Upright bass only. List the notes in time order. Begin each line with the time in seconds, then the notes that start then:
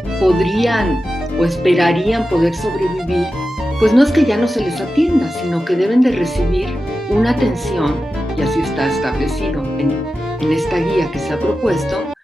0.03 A1
0.54 A1
0.79 G1
1.05 F1
1.55 C2
2.06 A#1
2.56 F1
3.06 D#2
3.32 C2
3.58 C#2
3.82 D#2
4.07 F2
4.58 C2
5.08 F2
6.10 F1
6.35 F1
6.61 G1
6.86 A1
7.11 A#1
7.61 C2
7.86 A#1
8.11 A1
8.61 E1
9.12 F1
9.62 C2
10.14 A#1
10.64 F1
11.14 D#2
11.65 C#2
11.90 D#2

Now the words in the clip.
podrían o esperarían poder sobrevivir, pues no es que ya no se les atienda, sino que deben de recibir una atención, y así está establecido en, en esta guía que se ha propuesto,